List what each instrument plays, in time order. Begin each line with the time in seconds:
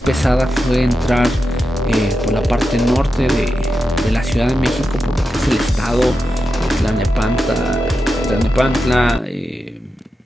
Already playing: ambient pad B3 G4 E5
0.06 detuned saw bass D2, closed hi-hat
0.23 detuned saw bass E1, ambient pad D5, kick, closed hi-hat
0.40 closed hi-hat
0.57 snare, closed hi-hat
0.66 closed hi-hat
0.74 closed hi-hat
0.91 closed hi-hat
1.00 snare
1.08 detuned saw bass E1, closed hi-hat
1.17 closed hi-hat
1.25 snare, closed hi-hat
1.34 kick, snare
1.42 closed hi-hat
1.51 closed hi-hat
1.59 kick, closed hi-hat
1.76 closed hi-hat
1.94 wobble bass E1, snare, closed hi-hat
2.02 snare
2.11 closed hi-hat, open hi-hat
2.19 snare
2.28 closed hi-hat
2.45 kick, closed hi-hat
2.53 closed hi-hat
2.62 snare, closed hi-hat
2.79 wobble bass E1, snare, closed hi-hat
2.87 snare, closed hi-hat
2.96 detuned saw bass E1, kick, closed hi-hat
3.13 closed hi-hat
3.30 snare, closed hi-hat
3.38 closed hi-hat
3.47 closed hi-hat
3.64 closed hi-hat
3.73 snare
3.81 detuned saw bass E1, closed hi-hat
3.90 closed hi-hat
3.98 snare, closed hi-hat
4.07 kick, snare
4.15 closed hi-hat
4.24 closed hi-hat
4.32 kick, closed hi-hat
4.49 closed hi-hat
4.66 wobble bass F1, snare, closed hi-hat
4.75 snare
4.83 detuned saw bass E1, closed hi-hat, open hi-hat
4.92 snare
5.00 closed hi-hat
5.17 kick, snare, closed hi-hat
5.26 snare, closed hi-hat
5.34 snare, closed hi-hat
5.43 kick, snare, closed hi-hat
5.51 snare, closed hi-hat
5.60 snare
5.69 detuned saw bass E1, ambient pad B3 G4 E5, string section E4, kick, closed hi-hat, crash
5.86 closed hi-hat
6.02 string section B4 E5, snare, closed hi-hat
6.11 closed hi-hat
6.20 closed hi-hat
6.37 closed hi-hat
6.45 snare
6.54 detuned saw bass E1, snare, closed hi-hat
6.62 snare, closed hi-hat
6.71 snare, closed hi-hat
6.79 kick, snare
6.88 closed hi-hat
6.96 closed hi-hat
7.05 kick, closed hi-hat
7.22 closed hi-hat
7.39 wobble bass E1, snare, closed hi-hat
7.47 snare
7.56 closed hi-hat, open hi-hat
7.65 snare
7.73 closed hi-hat
7.90 kick, snare, closed hi-hat
7.99 closed hi-hat
8.07 snare, closed hi-hat
8.16 closed hi-hat
8.24 wobble bass E1, closed hi-hat
8.41 detuned saw bass E1, ambient pad B4, kick, closed hi-hat
8.58 closed hi-hat
8.75 snare, closed hi-hat
8.84 closed hi-hat
8.92 closed hi-hat
9.09 closed hi-hat